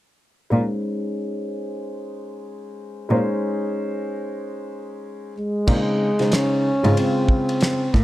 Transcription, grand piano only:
0.50 G#3 C#4 D#4 C5
3.09 G#3 C#4 D#4 C5
5.67 C#3 G#3 C4 D#4
6.20 C#3 G#3 D#4 C5
6.83 C#3 G#3 C4 F4

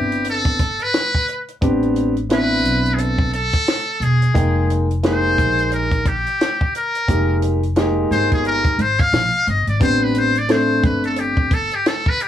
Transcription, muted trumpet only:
Already playing: G4
0.30 A4
0.83 B4
2.32 B4
2.94 G#4
2.99 A4
3.34 A4
4.03 G#4
5.05 C5
5.73 A#4
6.08 G4
6.77 A#4
8.12 C5
8.33 G#4
8.47 A#4
8.81 C5
9.01 F5
9.49 D#5
9.69 D5
9.83 C5
10.03 B4
10.19 C5
10.38 D5
10.52 C5
10.85 B4
11.05 A4
11.19 G4
11.54 A4
11.75 G4
11.88 A4
12.09 B4
12.22 G4

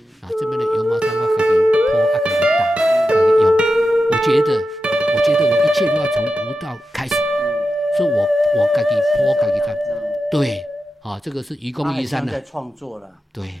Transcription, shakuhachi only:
0.29 A4 A#4
0.84 A#4
1.04 A4
1.40 A4
1.76 D5
2.29 D5
2.43 F5
2.78 E5
3.12 A4
3.63 A4
3.74 A#4
4.13 A4
4.86 D5
7.12 D5

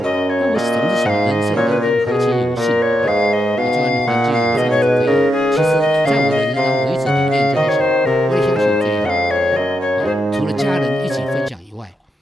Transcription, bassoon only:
0.04 F#2
0.55 A#2
1.06 G#2
1.56 A#2
2.06 B2
2.57 A#2
3.07 G#2
3.57 B2
4.07 A#2
4.57 B2
5.07 C#3
5.57 D#3
6.07 C#3
6.57 C3
7.07 C#3
7.56 D#3
8.06 C3
8.56 G#2
9.06 F2
9.56 F#2
10.06 G#2
10.58 C#3
11.10 C3

